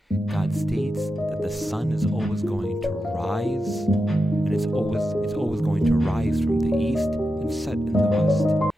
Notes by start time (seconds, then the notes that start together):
0.11 G#2
0.33 D#3
0.55 D#4
0.77 G#4
0.97 C5
1.18 D#5
1.39 G#4
1.61 D#4
1.81 D#3
2.02 G#2
2.22 G#3
2.43 F4
2.63 A#4
2.84 C#5
3.05 F5
3.24 A#4
3.45 F4
3.66 G#3
3.88 G#2
4.10 D#3
4.32 D#4
4.53 G#4
4.73 C5
4.95 D#5
5.15 G#4
5.36 D#4
5.58 D#3
5.81 D#2
6.03 A#2
6.26 D#4
6.49 G4
6.72 C#5
6.95 D#5
7.19 G4
7.44 D#4
7.70 A#2
7.94 G#2 D#5
8.11 C5
8.18 D#3
8.28 C#5
8.39 D#4
8.45 D#5
8.61 C6